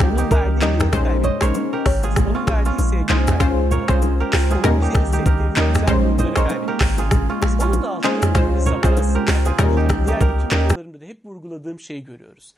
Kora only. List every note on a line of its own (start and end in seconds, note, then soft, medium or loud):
0.00 0.18 D#4 medium
0.00 1.08 F4 medium
0.00 0.18 G4 medium
0.00 0.31 A#4 medium
0.00 0.13 C5 medium
0.18 0.62 D#4 medium
0.18 0.31 G4 medium
0.31 0.62 G4 medium
0.31 1.42 A#4 medium
0.62 2.25 D#4 medium
0.62 1.73 G4 medium
1.24 1.48 C5 medium
1.24 2.31 D#5 medium
1.42 1.72 A#4 medium
1.42 2.57 C#5 medium
1.73 2.10 G4 medium
1.73 3.00 A#4 medium
2.04 2.34 F4 medium
2.04 3.09 G#4 medium
2.35 2.66 C#4 medium
2.35 2.65 F4 medium
2.66 3.95 C#4 medium
2.66 3.10 F4 medium
3.10 4.52 F4 medium
3.10 3.90 G#4 medium
3.71 4.20 A#4 medium
3.71 3.95 C#5 medium
3.89 4.27 G#4 medium
3.89 5.08 C5 medium
4.20 4.57 G4 medium
4.20 5.26 A#4 medium
4.51 6.03 F4 medium
4.51 4.88 G#4 medium
4.82 5.13 D#4 medium
4.82 5.13 G4 medium
5.13 5.57 D#4 medium
5.13 5.27 G4 medium
5.26 5.57 G4 medium
5.26 6.37 A#4 medium
5.57 7.20 D#4 medium
5.57 6.68 G4 medium
6.19 6.43 C5 medium
6.19 7.26 D#5 medium
6.37 6.67 A#4 medium
6.37 7.51 C#5 medium
6.68 7.05 G4 medium
6.68 7.95 A#4 medium
6.99 7.29 F4 medium
6.99 8.04 G#4 medium
7.30 7.61 C#4 medium
7.30 7.60 F4 medium
7.60 8.90 C#4 medium
7.60 8.05 F4 medium
8.04 9.46 F4 medium
8.04 8.85 G#4 medium
8.66 9.15 A#4 medium
8.66 8.90 C#5 medium
8.84 9.22 G#4 medium
8.84 10.03 C5 medium
9.15 9.52 G4 medium
9.15 10.20 A#4 medium
9.46 10.76 F4 medium
9.46 9.83 G#4 medium
9.77 10.08 D#4 medium
9.77 10.07 G4 medium
10.08 10.52 D#4 medium
10.08 10.21 G4 medium
10.21 10.51 G4 medium
10.21 10.76 A#4 medium
10.52 10.76 D#4 medium
10.52 10.76 G4 medium